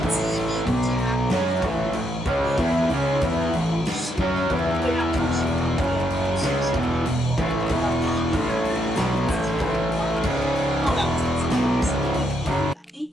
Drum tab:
CC |x-x-x-x-x-x-x-x-|x-x-x-x-x-x-x-x-|x-x-x-x-x-x-x-x-|x-x-x-x-x-x-x-x-|
SD |--------o-------|--------o--o----|--------o-------|--------o--o----|
BD |o---o-----o---o-|o---o-----o-o---|o---o-----o---o-|o---o-----o-o---|

CC |x-x-x-x-x-x-x-x-|
SD |--------o--o----|
BD |o---o-----o---o-|